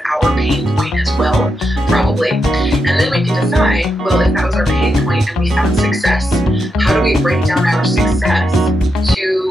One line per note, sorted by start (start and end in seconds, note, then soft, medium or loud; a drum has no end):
0.22 0.45 C#2 medium
0.22 0.44 D#3 medium
0.22 0.40 F#3 medium
0.22 0.40 B3 medium
0.22 0.40 C#4 medium
0.22 0.40 G#4 medium
0.22 kick medium
0.22 snare soft
0.22 closed hi-hat medium
0.22 shekere medium
0.36 0.75 G#3 medium
0.36 0.76 B3 medium
0.36 0.76 D#4 medium
0.36 0.76 F#4 medium
0.49 0.71 C#3 medium
0.49 muted clean electric guitar stroke soft
0.49 kick medium
0.49 snare medium
0.49 closed hi-hat soft
0.49 shekere soft
0.64 0.76 G#2 medium
0.64 0.79 B3 soft
0.64 0.79 C#4 soft
0.64 0.79 G#4 soft
0.64 snare soft
0.78 0.89 D#3 medium
0.78 muted clean electric guitar stroke soft
0.78 closed hi-hat medium
0.78 shekere medium
0.92 1.26 C#2 medium
0.92 1.13 F3 medium
0.92 muted clean electric guitar stroke soft
1.06 1.21 F#3 soft
1.06 1.20 B3 medium
1.06 1.19 C#4 medium
1.06 1.19 G#4 medium
1.06 open hi-hat medium
1.06 shekere soft
1.18 1.52 G#3 medium
1.18 1.52 B3 medium
1.18 1.52 D#4 medium
1.18 1.52 F#4 medium
1.18 muted clean electric guitar stroke soft
1.33 1.45 G#2 medium
1.33 1.49 F#3 medium
1.33 1.55 G#3 medium
1.33 1.48 B3 medium
1.33 1.47 C#4 medium
1.33 1.47 G#4 medium
1.33 kick medium
1.33 closed hi-hat medium
1.33 shekere medium
1.48 muted clean electric guitar stroke soft
1.61 1.95 B1 medium
1.61 1.83 F#3 medium
1.61 muted clean electric guitar stroke soft
1.61 closed hi-hat soft
1.61 shekere soft
1.76 1.89 B3 soft
1.76 1.90 C#4 soft
1.76 1.90 G#4 medium
1.76 snare soft
1.87 2.00 F3 medium
1.87 2.04 F#3 medium
1.87 2.21 G#3 medium
1.87 2.21 B3 medium
1.87 2.03 B3 medium
1.87 2.04 C#4 medium
1.87 2.21 D#4 medium
1.87 2.21 G#4 medium
1.87 snare soft
1.87 closed hi-hat medium
1.87 shekere medium
1.92 2.03 G#4 medium
2.03 2.14 G#2 medium
2.03 2.24 F#3 medium
2.03 muted clean electric guitar stroke soft
2.03 kick medium
2.16 muted clean electric guitar stroke soft
2.16 closed hi-hat soft
2.16 shekere soft
2.31 2.42 C#3 medium
2.31 2.41 G#3 medium
2.43 2.67 B1 medium
2.43 2.66 D#3 medium
2.43 2.62 F#3 medium
2.43 2.62 A#3 medium
2.43 2.62 D#4 medium
2.43 2.62 F#4 medium
2.43 kick medium
2.43 closed hi-hat medium
2.43 shekere medium
2.59 2.98 A#3 medium
2.59 2.98 C#4 medium
2.59 2.98 D#4 medium
2.59 2.98 F#4 medium
2.71 2.93 C#3 medium
2.71 muted clean electric guitar stroke soft
2.71 kick medium
2.71 snare medium
2.71 closed hi-hat soft
2.71 shekere soft
2.86 2.97 F#2 medium
2.86 3.00 A#3 soft
2.86 3.00 D#4 soft
2.86 3.00 F#4 soft
2.86 closed hi-hat soft
2.99 3.11 D#3 medium
2.99 muted clean electric guitar stroke soft
2.99 closed hi-hat medium
2.99 shekere medium
3.13 3.46 B2 medium
3.13 3.36 F3 medium
3.13 muted clean electric guitar stroke soft
3.27 3.42 F#3 medium
3.27 3.43 A#3 medium
3.27 3.43 D#4 medium
3.27 3.43 F#4 medium
3.27 open hi-hat medium
3.27 shekere soft
3.42 3.53 F#3 medium
3.42 3.74 A#3 medium
3.42 3.74 C#4 medium
3.42 3.74 D#4 medium
3.42 3.74 G#4 medium
3.55 3.78 B1 medium
3.55 3.70 F#3 medium
3.55 3.77 G#3 medium
3.55 3.70 A#3 medium
3.55 3.71 D#4 medium
3.55 muted clean electric guitar stroke medium
3.55 kick medium
3.55 closed hi-hat medium
3.55 shekere medium
3.71 muted clean electric guitar stroke soft
3.82 4.05 F#3 medium
3.82 muted clean electric guitar stroke soft
3.82 closed hi-hat soft
3.82 shekere soft
3.99 4.12 A#3 soft
3.99 4.12 D#4 soft
3.99 4.12 F#4 medium
4.10 4.22 B1 medium
4.10 4.22 F3 medium
4.10 4.26 F#3 medium
4.10 4.43 A#3 medium
4.10 4.26 A#3 medium
4.10 4.44 C#4 medium
4.10 4.44 D#4 medium
4.10 4.26 D#4 medium
4.10 4.44 F#4 medium
4.10 closed hi-hat medium
4.10 shekere medium
4.14 4.25 F#4 medium
4.25 4.46 F#3 medium
4.25 kick medium
4.38 4.60 B1 medium
4.38 muted clean electric guitar stroke soft
4.38 closed hi-hat soft
4.38 shekere soft
4.53 4.63 G#3 medium
4.66 4.89 C#2 medium
4.66 4.88 D#3 medium
4.66 4.84 B3 medium
4.66 4.85 C#4 medium
4.66 4.85 G#4 medium
4.66 muted clean electric guitar stroke medium
4.66 kick medium
4.66 closed hi-hat medium
4.66 shekere medium
4.81 5.19 G#3 medium
4.81 5.19 B3 medium
4.81 5.19 D#4 medium
4.81 5.20 F#4 medium
4.81 snare soft
4.94 5.15 C#3 medium
4.94 muted clean electric guitar stroke soft
4.94 kick medium
4.94 snare medium
4.94 closed hi-hat soft
4.94 shekere soft
5.09 5.19 G#2 medium
5.09 5.22 B3 soft
5.09 5.22 C#4 soft
5.09 5.23 G#4 medium
5.21 muted clean electric guitar stroke soft
5.21 closed hi-hat medium
5.21 shekere medium
5.36 5.69 C#2 medium
5.36 5.57 F3 medium
5.36 muted clean electric guitar stroke soft
5.49 5.64 F#3 medium
5.49 5.64 B3 medium
5.49 5.64 C#4 medium
5.49 5.63 G#4 medium
5.49 open hi-hat medium
5.49 shekere soft
5.63 5.74 F#3 medium
5.63 5.95 G#3 medium
5.63 5.96 B3 medium
5.63 5.96 D#4 medium
5.63 5.96 F#4 medium
5.63 snare soft
5.77 5.88 G#2 medium
5.77 5.91 F#3 medium
5.77 5.99 G#3 medium
5.77 5.92 B3 medium
5.77 5.92 C#4 medium
5.77 5.91 G#4 medium
5.77 kick medium
5.77 closed hi-hat medium
5.77 shekere medium
5.93 muted clean electric guitar stroke soft
6.05 6.38 B1 medium
6.05 6.26 F#3 medium
6.05 muted clean electric guitar stroke soft
6.05 closed hi-hat soft
6.05 shekere soft
6.21 6.33 C#4 soft
6.21 muted clean electric guitar stroke soft
6.31 6.43 F3 medium
6.31 6.47 F#3 medium
6.31 6.64 G#3 medium
6.31 6.64 B3 medium
6.31 6.47 B3 medium
6.31 6.47 C#4 medium
6.31 6.65 D#4 medium
6.31 6.65 F#4 medium
6.31 muted clean electric guitar stroke medium
6.31 snare soft
6.31 closed hi-hat medium
6.31 shekere medium
6.46 6.58 G#2 medium
6.46 6.68 F#3 medium
6.46 muted clean electric guitar stroke soft
6.46 kick medium
6.60 muted clean electric guitar stroke soft
6.60 closed hi-hat medium
6.60 shekere soft
6.75 6.86 C#2 medium
6.75 6.85 G#3 medium
6.87 7.10 B1 medium
6.87 7.09 D#3 medium
6.87 7.05 F#3 medium
6.87 7.05 A#3 medium
6.87 7.05 D#4 medium
6.87 7.05 F#4 medium
6.87 kick medium
6.87 closed hi-hat medium
6.87 shekere medium
7.01 7.40 A#3 medium
7.01 7.40 C#4 medium
7.01 7.40 D#4 medium
7.01 7.40 F#4 medium
7.14 7.37 C#3 medium
7.14 muted clean electric guitar stroke soft
7.14 kick medium
7.14 snare medium
7.14 closed hi-hat soft
7.14 shekere soft
7.29 7.41 F#2 medium
7.29 7.44 A#3 soft
7.29 7.44 D#4 soft
7.29 7.44 F#4 medium
7.29 snare soft
7.29 closed hi-hat soft
7.42 7.54 D#3 medium
7.42 muted clean electric guitar stroke soft
7.42 closed hi-hat medium
7.42 shekere medium
7.56 7.91 B2 medium
7.56 7.78 F3 medium
7.56 muted clean electric guitar stroke soft
7.56 snare medium
7.69 7.85 F#3 medium
7.69 7.84 A#3 medium
7.69 7.84 D#4 medium
7.69 7.83 F#4 medium
7.69 closed hi-hat soft
7.69 shekere soft
7.82 7.95 F#3 medium
7.82 8.16 A#3 medium
7.82 8.16 C#4 medium
7.82 8.16 D#4 medium
7.82 8.17 F#4 medium
7.82 muted clean electric guitar stroke soft
7.97 8.21 B1 medium
7.97 8.13 F#3 medium
7.97 8.19 G#3 medium
7.97 8.12 A#3 medium
7.97 8.12 D#4 medium
7.97 8.12 F#4 medium
7.97 kick medium
7.97 closed hi-hat medium
7.97 shekere medium
8.12 muted clean electric guitar stroke soft
8.12 kick medium
8.25 8.52 F2 medium
8.25 8.47 F#3 medium
8.25 muted clean electric guitar stroke soft
8.25 closed hi-hat soft
8.25 shekere soft
8.40 8.54 A#3 soft
8.40 8.54 D#4 soft
8.40 8.54 F#4 medium
8.53 8.80 D#2 medium
8.53 8.65 F3 medium
8.53 8.69 F#3 medium
8.53 8.86 A#3 medium
8.53 8.68 A#3 medium
8.53 8.86 C#4 medium
8.53 8.86 D#4 medium
8.53 8.68 D#4 medium
8.53 8.87 F#4 medium
8.53 8.68 F#4 medium
8.53 closed hi-hat medium
8.53 shekere medium
8.67 8.89 F#3 medium
8.67 muted clean electric guitar stroke soft
8.81 9.07 C#2 medium
8.81 muted clean electric guitar stroke soft
8.81 kick medium
8.81 closed hi-hat soft
8.81 shekere soft
8.95 9.06 G#3 medium
8.95 snare soft
9.09 9.15 C#2 medium
9.09 9.15 F#3 medium
9.09 9.15 B3 medium
9.09 9.15 C#4 medium
9.09 9.15 G#4 medium
9.09 kick medium
9.09 closed hi-hat medium
9.09 shekere medium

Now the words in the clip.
our pain point as well? Probably. And then we can decide well, if that was our pain point and we found success, how do we break down our success to